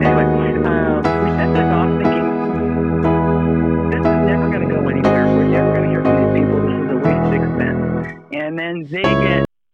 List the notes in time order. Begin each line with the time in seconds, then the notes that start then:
Already playing: D#2 D#3 G#3 B3 F#4 G#4 B4 C#5
0.04 B3 F#4 G#4 D#5
0.54 D#2
1.04 E2 E3 B3 E4 G#4 E5
1.54 B3 E4 G#4 F#5
2.04 B3 E4 G#4 E5
2.54 E2
3.04 B3 E4 G#4 B4
4.05 B3 E4 G#4 E5
4.55 F#1
5.03 G#1 G#2 D#3 C4 F#4 G#4 D#5
5.54 C4 F#4 G#4 D#5
6.05 G#1 C4 F#4 G#4 D#5
7.04 E1 E3 B3 F#4 G#4 E5
7.55 E1
9.04 C#2 E4 C#5